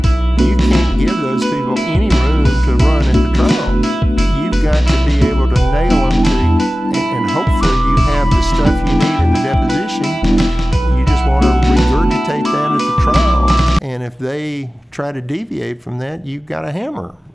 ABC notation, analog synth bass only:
X:1
M:4/4
L:1/16
Q:"Swing 16ths" 1/4=87
K:Em
V:1 name="Analog synth bass" clef=bass
B,,,4- B,,, F,,, z6 B,,,4- | B,,,4 z F,,, z2 F,,, z F,,, B,,,4- B,,, | E,,,4- E,,, E,, z6 E,,,4- | E,,,4 z E,, z4 z E,,,3 B,,,2 |
B,,,4- B,,, F,,, z6 B,,,4 |]